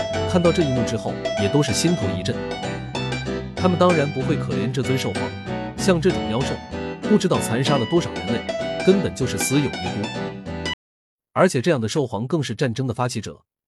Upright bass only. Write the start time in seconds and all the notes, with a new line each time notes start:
0.10 F#1
0.42 E1
1.05 B1
1.68 E1
1.99 G1
2.30 A1
2.61 B1
2.93 C2
3.57 G2
4.19 C2
4.82 G2
5.45 B1
5.76 C2
6.07 D2
6.39 D#2
6.70 E2
7.32 B1
7.95 E2
8.58 B1
9.20 E2
9.82 B1
10.45 E2